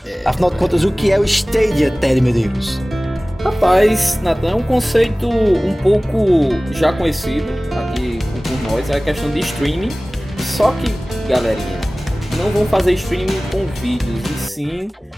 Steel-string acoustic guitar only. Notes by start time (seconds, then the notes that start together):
0.26 D2
0.51 A2
0.74 A2
0.98 D3
1.22 G2
1.47 A#3
1.71 D4
1.95 C3
2.19 C3
2.42 G3
2.67 C4
2.91 E4
3.16 F2
3.39 A3
3.63 C4
3.88 F4
4.12 D2
4.35 A2
4.59 A2
4.83 D3
5.06 G2
5.31 A#3
5.55 D4
5.78 C3
6.03 C3
6.27 G3
6.50 C4
6.75 E4
6.99 F2
7.24 A3
7.47 C4
7.71 F4
7.96 D2
8.20 A2
8.45 A2
8.69 D3
8.92 G2
9.17 A#3
9.41 D4
9.66 C3
9.90 C3
10.14 G3
10.37 C4
10.62 E4
10.86 F2
11.10 A3
11.34 C4
11.58 F4
11.82 D2
12.06 A2
12.31 A2
12.56 D3
12.79 G2
13.04 A#3
13.28 D4
13.52 C3
13.76 C3
14.00 G3
14.24 C4